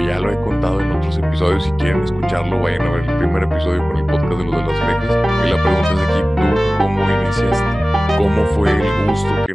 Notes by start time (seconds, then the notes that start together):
Already playing: G1 F3 F4 F5
0.22 A#3 A#4 D5
0.49 A#1 D3 D4 D5
0.79 D3 D4 D5
0.93 D#2 F3 F4 G4
1.22 D#3 D#4 D#5
1.51 G3 G4 A#4
1.64 D2
1.80 D3 D4 D5
1.93 A1 F#3 F#4 A4
2.07 G1
2.22 F3 F4 F5
2.51 A#3 A#4 D5
2.79 A#1 D3 D4 D5
3.08 D3 D4 D5
3.22 D#2 F3 F4 G4
3.51 D#3 D#4 D#5
3.79 G3 G4 A#4
3.94 D2
4.08 D3 D4 D5
4.22 A1 F#3 F#4 A4
4.37 G1
4.52 F3 F4 F5
4.68 G4 A#4
4.80 A#3 A#4 D5
4.96 A#4 D5
5.08 A#1 A#3 A#4 D5
5.24 G3 G4 A#4 D5 G5
5.38 A#3 A#4 D5
5.51 D#2 A#4 D5
5.66 G3 G4 G5
5.80 G3 G4 C5 D#5 G5
5.96 A#4 D5
6.08 A#3 A#4 C5
6.22 D2
6.37 F#3 F#4 A4 C5 F#5
6.50 A1 A3 F#4 A4 C5
6.65 G1
6.80 G3 G4 G5
6.96 G4 A#4
7.08 A#3 A#4 D5
7.24 A#4 D5
7.36 A#1 A#3 A#4 D5
7.51 G3 G4 A#4 D5 G5
7.66 A#3 A#4 D5
7.74 D#5
7.79 D#2 A#4 D5
7.94 G3 G4 G5
8.09 G3 G4 C5 D#5 G5
8.23 G4 A#4
8.37 A#3 A#4 C5
8.50 D2
8.66 F#3 F#4 A4 D5 F#5
8.79 A1 A3 A4 C5
8.93 G1
9.08 G3 G4 G5
9.24 G4 A#4
9.36 A#3 A#4 D5